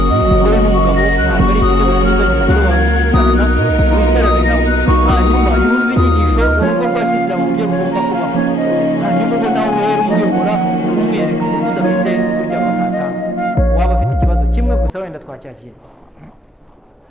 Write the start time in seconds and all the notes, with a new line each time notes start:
Already playing: F#1 C#3 F#3 A#3 C#4 F#4 A#4 D#6
0.09 A#2 D#5
0.21 F#1
0.31 F#1
0.39 F#3 A#3 C#4
0.44 F#4
0.74 C#6
0.96 A#6
1.18 C#2 F#6
1.29 F#1
1.38 F#1 F#3 A#3 C#4 C#6
1.42 F#4
1.61 F#1 D#6
1.71 F#3 A#3 C#4
1.75 F#4
1.83 C#5
2.02 F#3 A#3 C#4 F6
2.07 F#4
2.27 A#1
2.38 F#1
2.47 C#2 F#3 A#3 C#4 F5 F#6
2.51 F#4
2.70 G#6
3.11 B1 B2 A#3 B3 D#4 D#6
3.16 F#4
3.36 F#6
3.57 B2 D#5
3.69 B1
3.79 B1
3.88 A#3 B3 D#4
3.92 F4
4.22 D#6
4.44 A#6
4.66 F#6
4.85 B1 A#3 B3 D#4 C#6
4.90 F#4
5.09 B1 D#6
5.18 A#3 B3 D#4
5.22 F#4
5.31 F#5
5.51 A#3 B3 D#4 F6
5.55 F#4
5.94 D#2 A#3 B3 D#4 D#6
5.99 F4
6.18 F5
6.29 A#1
6.40 D#5 F6
6.45 D#2
6.60 C#3 F3 A#3 C#4 C#5
6.64 F4
6.83 F5
7.35 F3 A#3 C#4
7.40 F4
7.67 F3 A#3 C#4 C#5
7.71 F4
7.92 A#5
8.13 F5
8.34 F3 A#3 C#4 C#5
8.38 D#4
8.57 D#5
8.66 F3 A#3 C#4
8.70 F4
9.01 F5
9.10 F3 A#3 C#4
9.14 F4
9.44 F#5
9.66 G#5
10.07 D#3 F#3 A#3 D#4 D#5
10.11 F3
10.31 F#5
10.84 F#3 A#3 D#4
10.88 F4
11.16 F#3 A#3 D#4 D#5
11.20 F4
11.40 A#5
11.61 F5
11.80 F#3 A#3 D#4 C#5
11.85 F4
12.04 D#5
12.15 F#3 A#3 D#4
12.20 F4
12.49 F5
12.58 F#3 A#3 D#4
12.62 F4
12.92 D#5
13.35 F5
13.57 A#1 C#5
13.79 F5
14.00 C#3
14.12 A#1
14.22 A#1
14.66 C#5